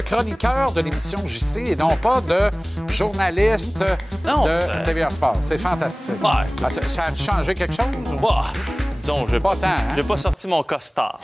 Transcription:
0.06 finger snap, closed hi-hat, maracas
0.18 E2 G3, open hi-hat, maracas
0.31 E4, closed hi-hat, maracas
0.43 E3, kick, closed hi-hat, maracas
0.55 E3, maracas
0.68 E2, open hi-hat, maracas
0.80 E3, closed hi-hat, maracas
0.92 A3, kick, clap, closed hi-hat, maracas
1.05 E3, closed hi-hat, maracas
1.17 E2 G3, open hi-hat, maracas
1.29 closed hi-hat, maracas
1.41 D3, kick, closed hi-hat, maracas
1.54 E3, closed hi-hat, maracas
1.66 E2 B3, open hi-hat, maracas
1.78 E3, closed hi-hat, maracas
1.90 E3, kick, clap, closed hi-hat, maracas
2.02 finger snap, closed hi-hat, maracas
2.15 E2 G3, open hi-hat, maracas
2.27 E4, closed hi-hat, maracas
2.40 E3, kick, closed hi-hat, riser, maracas
2.52 E3, maracas
2.64 E2, open hi-hat, maracas
2.76 E3, closed hi-hat, maracas
2.89 A3, kick, clap, closed hi-hat, maracas
3.01 E3, closed hi-hat, maracas
3.13 E2 G3, open hi-hat, maracas
3.26 closed hi-hat, maracas
3.38 D3, kick, closed hi-hat, maracas
3.51 E3, closed hi-hat, maracas
3.63 E2 B3, open hi-hat, maracas
3.75 E3, closed hi-hat, maracas
3.87 E3, kick, clap, closed hi-hat, maracas
3.99 finger snap, closed hi-hat, maracas
4.11 E2 G3, open hi-hat, maracas
4.24 E4, closed hi-hat, maracas
4.36 E3, kick, closed hi-hat, maracas
4.49 E3, closed hi-hat, maracas
4.61 E2, finger snap, open hi-hat, maracas
4.73 E3, finger snap, closed hi-hat, maracas
4.86 A3, kick, clap, closed hi-hat, maracas
4.98 E3, closed hi-hat, maracas
5.10 E2 G3, open hi-hat, maracas
5.23 closed hi-hat, maracas
5.35 D3, kick, closed hi-hat, maracas
5.47 E3, closed hi-hat, maracas
5.58 B1 B3, open hi-hat, maracas
5.72 E3, closed hi-hat, maracas
5.84 E3
6.08 G3, high tom
6.21 E4, mid tom
6.33 C#3, kick, closed hi-hat, crash
6.46 C#2
6.58 C#2 G#3, finger snap, open hi-hat
6.70 B3 D#4 E4 G#4, finger snap, closed hi-hat
6.82 C#4, kick, clap, closed hi-hat
6.95 C#2, closed hi-hat
7.07 C#2 C#3, open hi-hat
7.20 C#3, closed hi-hat
7.32 E3, kick, closed hi-hat
7.44 C#2, closed hi-hat
7.56 C#2, open hi-hat
7.69 D#3, closed hi-hat
7.81 C#4, kick, clap, closed hi-hat
7.93 C#3 B3 D#4 E4 G#4, finger snap, closed hi-hat
8.05 C#2 B3 D#4 E4 G#4, open hi-hat
8.18 C#3, closed hi-hat
8.30 C#3, kick, closed hi-hat
8.42 C#2
8.55 C#2 G#3, finger snap, clap, open hi-hat
8.67 B3 D#4 E4 G#4, finger snap, closed hi-hat
8.79 C#4, kick, clap, closed hi-hat
8.92 C#2, closed hi-hat
9.04 C#2 C#3, open hi-hat
9.16 C#3, closed hi-hat
9.28 E3 B3 D#4 E4 G#4, kick, closed hi-hat
9.41 C#2, closed hi-hat
9.53 C#2 B3 D#4 E4 G#4, open hi-hat
9.65 D#3, closed hi-hat
9.77 C#4, kick, clap, closed hi-hat
9.90 C#3, finger snap, closed hi-hat
10.02 C#2 B3 D#4 E4 C#5, open hi-hat
10.15 C#3, closed hi-hat
10.27 C#3, kick, closed hi-hat

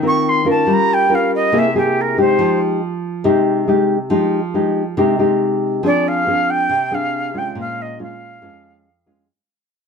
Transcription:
Already playing: D#3
0.03 C4 F4 A#4
0.07 C#6
0.28 C6
0.45 C#4 F4 A#4
0.50 A5
0.67 G3
0.73 A#5
0.93 G5
1.09 C#4 F4 A#4
1.14 F5
1.35 D#5
1.52 C3 A#3 E4 G#4
1.58 E5
1.74 A#3 E4 G4 G#4
2.01 A#4
2.17 G#3 D#4 G4 C5
2.39 F3
3.24 C3 G#3 D#4 G4
3.68 G#3 D#4 G4
4.10 F3 G#3 D#4 G4
4.54 G#3 D#4 G4
4.97 C3 G#3 D#4 G4
5.19 G#3 D#4 G4
5.83 F3 C4 D4 G#4 D5
6.08 F5
6.27 C4 D4 G#4
6.50 G5
6.69 C3
6.91 C4 D4 G#4 F5
7.34 G#3 C#4 F4 G5
7.55 A#2
7.60 F5
7.81 D#5
7.99 G#3 C#4 F4 F5
8.42 F2 G#3 C#4 F4
9.06 G#3 C#4 F4

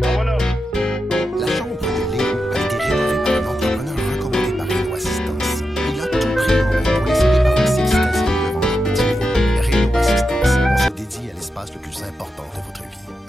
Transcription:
Already playing: B1
0.02 B2 F#3 A#3 D#4 F#4 B4
0.38 B2 F#3 A#3 D#4 F#4 A#4
0.73 G#1 D#3 F#3 C4 D#4 G#4
1.10 D#3 F#3 C4 D#4 F4 G#4
1.33 F#4
1.47 D#3 F#3 C4 D#4 G#4 A#4
1.81 G1 D3 F#3 B3 D4 G4 A4
2.18 D3 F#3 B3 D4 G4 B4
2.55 D3 F#3 B3 D4 G4 D5
2.79 E5
2.88 D2 D3 A3 C4 F#4 A4 D5
3.26 D3 A3 C4 F#4 A4 D5
3.61 D3 A3 C4 E4 F#4 A4
3.96 G1 D3 F#3 B3 D4 G4
4.32 D3 F#3 B3 D4 F#4 G4
4.54 E4
4.68 D3 F#3 B3 D4 F#4 G4
5.04 D2 D3 F#3 B3 D4 G4
5.40 D3 F#3 B3 D4 G4
5.76 D3 F#3 B3 D4 G4
6.02 B4
6.12 A1 E3 G3 C4 E4 A4
6.36 C5
6.47 G1 E3 G3 C4 E4 A4
6.71 C4 E4 A4 C5
6.84 A1 E3 G3 C4 E4 A4 D5
7.06 C4 E4 A4 D#5
7.19 B1 B2 F#3 A3 D#4 F#4
7.45 D#5
7.56 C2 B2 F#3 A3 D#4 F#4
7.77 A3 D#4 F#4
7.91 D#2 B2 F#3 A3 D#4 F#4 F#5
8.13 A3 D#4 F#4
8.26 E2 E3 B3 D4 G4
8.62 G1 E3 B3 D4 G4 A4
8.85 B3 D4 G4
8.98 A1 E3 B3 D4 G4 B4
9.21 B3 D4 G4
9.34 A#1 F3 G#3 D4 F4 A#4
9.72 F3 G#3 D4 F4 A#4
9.94 D4 F4 A#4 F5
10.06 F3 G#3 D4 F4 A#4 D5
10.29 D4 F4 A#4
10.42 C2 C3 G3 B3 E4 G4 B4 F#5
10.66 G5
10.79 C3 G3 B3 E4 G4

